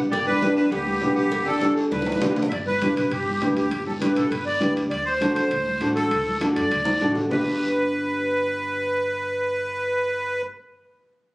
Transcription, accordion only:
0.11 0.26 D5 loud
0.26 0.54 B4 loud
0.56 0.70 B4 medium
0.71 1.15 G4 medium
1.16 1.47 G4 medium
1.46 1.74 A4 loud
1.91 2.33 B4 medium
2.48 2.58 D5 loud
2.48 2.52 E5 medium
2.67 2.95 B4 loud
2.97 3.12 B4 medium
3.12 3.54 G4 medium
3.56 3.84 G4 medium
3.86 3.93 A4 medium
4.01 4.16 B4 medium
4.16 4.30 A4 medium
4.30 4.44 B4 medium
4.46 4.74 D5 loud
4.90 5.04 D5 loud
5.05 5.33 C5 medium
5.35 5.91 C5 medium
5.95 6.38 A4 medium
6.40 6.47 A4 medium
6.56 7.12 D5 medium
7.30 10.42 B4 medium

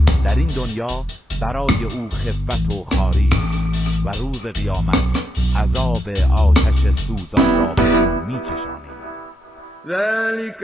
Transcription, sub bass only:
0.09 0.44 C2 medium
0.49 0.67 F#1 medium
0.90 1.08 E1 loud
1.30 1.48 F#1 loud
1.51 1.68 E1 medium
1.71 1.89 F#1 medium
2.12 2.47 G1 medium
2.52 2.70 A1 loud
2.93 3.11 B1 medium
3.13 3.31 C2 medium
3.33 4.05 A1 medium
4.15 4.32 E1 loud
4.55 4.73 G1 loud
4.76 4.93 A1 medium
4.96 5.14 B1 medium
5.36 5.72 B1 medium
5.77 5.95 A1 loud
6.18 6.35 C2 loud
6.38 6.55 D2 medium
6.57 6.93 C2 medium
6.98 7.16 F#1 medium
7.38 7.60 E1 loud
7.78 8.16 E1 loud

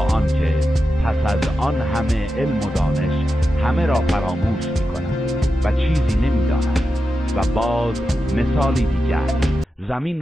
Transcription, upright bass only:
0.09 2.09 D2 loud
2.09 2.73 C2 loud
2.75 4.06 D2 medium
4.42 5.06 F2 medium
5.09 5.39 C2 medium
5.42 7.42 C2 loud
7.42 8.06 A#1 loud
8.09 9.42 C2 loud
9.42 9.64 D2 medium

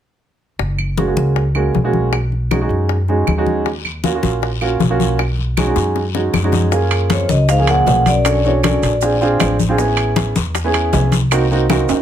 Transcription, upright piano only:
0.97 1.04 G#3 medium
0.97 1.04 A#3 medium
0.97 1.05 C#4 medium
0.97 1.04 F#4 medium
1.07 1.41 G#3 medium
1.07 1.41 A#3 medium
1.07 1.41 C#4 medium
1.07 1.41 F#4 medium
1.55 1.75 G#3 medium
1.55 1.75 A#3 medium
1.55 1.75 C#4 medium
1.55 1.75 F#4 medium
1.83 2.12 G#3 medium
1.83 2.13 A#3 medium
1.83 2.13 C#4 medium
1.83 2.13 F#4 medium
2.51 2.58 G#3 medium
2.51 2.58 C#4 medium
2.51 2.58 D#4 medium
2.51 2.58 F#4 medium
2.60 2.94 G#3 medium
2.60 2.94 C#4 medium
2.60 2.94 D#4 medium
2.60 2.95 F#4 medium
3.09 3.29 G#3 medium
3.09 3.29 C#4 medium
3.09 3.29 D#4 medium
3.09 3.29 F#4 medium
3.37 3.66 G#3 medium
3.37 3.66 C#4 medium
3.37 3.66 D#4 medium
3.37 3.66 F#4 medium
4.04 4.11 A#3 medium
4.04 4.11 C#4 medium
4.04 4.11 F4 medium
4.04 4.11 F#4 medium
4.15 4.48 A#3 medium
4.15 4.48 C#4 medium
4.15 4.48 F4 medium
4.15 4.48 F#4 medium
4.61 4.81 A#3 medium
4.61 4.82 C#4 medium
4.61 4.82 F4 medium
4.61 4.82 F#4 medium
4.90 5.19 A#3 medium
4.90 5.19 C#4 medium
4.90 5.19 F4 medium
4.90 5.19 F#4 medium
5.57 5.64 G#3 medium
5.57 5.64 C#4 medium
5.57 5.64 D#4 medium
5.57 5.64 F#4 medium
5.67 6.00 G#3 medium
5.67 6.00 C#4 medium
5.67 6.01 D#4 medium
5.67 6.01 F#4 medium
6.14 6.35 G#3 medium
6.14 6.35 C#4 medium
6.14 6.35 D#4 medium
6.14 6.35 F#4 medium
6.43 6.72 G#3 medium
6.43 6.71 C#4 medium
6.43 6.73 D#4 medium
6.43 6.73 F#4 medium
6.71 7.25 A#3 medium
6.71 7.26 C#4 medium
6.71 7.26 F4 medium
6.71 7.26 G#4 medium
7.58 8.06 F3 medium
7.58 8.05 A#3 medium
7.58 8.05 C#4 medium
7.58 8.06 G#4 medium
8.25 8.39 C#4 medium
8.25 8.39 D4 medium
8.25 8.39 F#4 medium
8.25 8.39 A4 medium
8.44 8.58 C#4 medium
8.44 8.58 D4 medium
8.44 8.58 F#4 medium
8.44 8.58 A4 medium
8.63 8.90 C#4 medium
8.63 8.90 D4 medium
8.63 8.91 F#4 medium
8.63 8.91 A4 medium
9.02 9.15 C4 medium
9.02 9.16 D4 medium
9.02 9.16 F4 medium
9.02 9.16 G#4 medium
9.21 9.55 C4 medium
9.21 9.55 D4 medium
9.21 9.55 F4 medium
9.21 9.55 G#4 loud
9.69 9.76 C4 medium
9.69 9.76 D4 medium
9.69 9.76 F4 medium
9.69 9.76 G#4 medium
9.78 10.32 B3 medium
9.78 10.32 C#4 medium
9.78 10.33 E4 medium
9.78 10.33 G#4 medium
10.64 11.11 B3 medium
10.64 11.12 C#4 medium
10.64 11.12 E4 medium
10.64 11.12 G#4 loud
11.32 11.45 A#3 medium
11.32 11.45 C4 medium
11.32 11.45 D#4 medium
11.32 11.45 F#4 loud
11.51 11.64 A#3 medium
11.51 11.64 C4 medium
11.51 11.65 D#4 medium
11.51 11.65 F#4 medium
11.69 11.96 A#3 medium
11.69 11.97 C4 medium
11.69 11.97 D#4 medium
11.69 11.97 F#4 medium

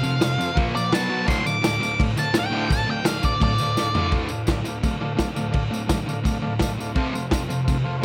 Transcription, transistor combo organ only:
0.02 0.16 F4 medium
0.02 0.15 A4 medium
0.02 0.15 C5 medium
0.19 0.32 F4 medium
0.19 0.32 A4 medium
0.19 0.32 C5 medium
0.38 0.51 F4 loud
0.38 0.51 A4 medium
0.38 0.51 C5 loud
0.54 0.68 F4 loud
0.54 0.67 A#4 loud
0.54 0.68 F5 loud
0.75 0.87 F4 medium
0.75 0.87 A#4 medium
0.75 0.87 F5 medium
0.89 1.03 F#4 loud
0.89 1.03 B4 loud
0.89 1.03 F#5 loud
1.09 1.22 F#4 medium
1.09 1.22 B4 medium
1.09 1.22 F#5 medium
1.25 1.38 A4 loud
1.25 1.38 D5 medium
1.25 1.39 F5 loud
1.45 1.57 A4 medium
1.45 1.57 D5 medium
1.45 1.58 F5 medium
1.65 1.76 A4 medium
1.65 1.77 D5 medium
1.65 1.76 F5 medium
1.82 1.94 A4 medium
1.82 1.93 D5 medium
1.82 1.94 F5 medium
1.99 2.11 A4 loud
1.99 2.11 D5 medium
1.99 2.11 F5 loud
2.17 2.29 A4 medium
2.17 2.29 D5 medium
2.17 2.30 F5 medium
2.37 2.48 A4 loud
2.37 2.48 D5 loud
2.37 2.48 F5 loud
2.54 2.66 A4 medium
2.54 2.65 D5 medium
2.54 2.65 F5 medium
2.70 2.82 A4 loud
2.70 2.82 D5 loud
2.70 2.82 F5 loud
2.89 3.01 A4 medium
2.89 3.00 D5 medium
2.89 3.01 F5 medium
3.08 3.19 A4 medium
3.08 3.18 D5 medium
3.08 3.19 F5 loud
3.23 3.35 A4 medium
3.23 3.36 D5 medium
3.23 3.35 F5 medium
3.41 3.53 A4 loud
3.41 3.53 D5 medium
3.41 3.53 F5 loud
3.61 3.72 A4 medium
3.61 3.72 D5 medium
3.61 3.72 F5 medium
3.77 3.90 A4 loud
3.77 3.89 D5 loud
3.77 3.90 F5 loud
3.96 4.07 A4 loud
3.96 4.08 D5 medium
3.96 4.07 F5 loud
4.10 4.23 A4 loud
4.10 4.23 D5 loud
4.10 4.23 F5 loud
4.31 4.43 A4 medium
4.31 4.42 D5 medium
4.31 4.43 F5 loud
4.50 4.61 A4 medium
4.50 4.61 D5 medium
4.50 4.61 F5 loud
4.68 4.78 A4 medium
4.68 4.78 D5 medium
4.68 4.78 F5 loud
4.85 4.96 A4 medium
4.85 4.96 D5 medium
4.85 4.96 F5 loud
4.99 5.13 A4 loud
4.99 5.12 D5 loud
4.99 5.13 F5 loud
5.16 5.29 A4 loud
5.16 5.29 D5 loud
5.16 5.29 F5 loud
5.35 5.47 A4 medium
5.35 5.47 D5 medium
5.35 5.48 F5 loud
5.50 5.64 A4 loud
5.50 5.64 D5 loud
5.50 5.64 F5 loud
5.69 5.82 A4 medium
5.69 5.83 D5 medium
5.69 5.83 F5 loud
5.86 6.00 A4 medium
5.86 6.01 D5 medium
5.86 6.00 F5 loud
6.08 6.20 A4 medium
6.08 6.20 D5 medium
6.08 6.19 F5 loud
6.26 6.37 A4 medium
6.26 6.38 D5 medium
6.26 6.38 F5 medium
6.42 6.55 A4 loud
6.42 6.54 D5 loud
6.42 6.55 F5 loud
6.59 6.73 A4 loud
6.59 6.73 D5 loud
6.59 6.72 F5 loud
6.81 6.92 A4 medium
6.81 6.92 D5 medium
6.81 6.92 F5 loud
6.95 7.08 A4 loud
6.95 7.08 C5 loud
6.95 7.08 F5 loud
7.14 7.26 A4 medium
7.14 7.26 C5 medium
7.14 7.26 F5 loud
7.30 7.43 A4 medium
7.30 7.43 C5 medium
7.30 7.43 F5 loud
7.48 7.61 A4 medium
7.48 7.61 C5 medium
7.48 7.61 F5 loud
7.64 7.78 A4 medium
7.64 7.78 C5 medium
7.64 7.78 F5 medium
7.84 7.97 A4 loud
7.84 7.97 C5 loud
7.84 7.97 F5 loud
7.98 8.04 A4 loud
7.98 8.04 C5 loud
7.98 8.04 F5 loud

